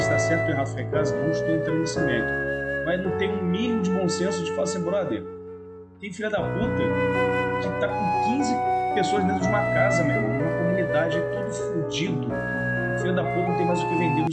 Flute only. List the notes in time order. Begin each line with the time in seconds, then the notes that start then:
Already playing: E5
0.92 D5
1.69 B4
1.95 C#5
3.05 A4
6.38 B4
7.89 G#5
8.40 F#5
9.41 E5
10.40 D5
12.30 C#5
13.23 F5
13.47 G#5
13.71 A5
14.20 G#5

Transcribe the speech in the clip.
se está certo ou errado foi em casa, não estou entrando nesse mérito. Mas não tem um mínimo de bom senso de falar assim, brother, tem filha da puta que tá com 15 pessoas dentro de uma casa, meu irmão, numa comunidade tudo fudido o filho da puta não tem mais o que vender no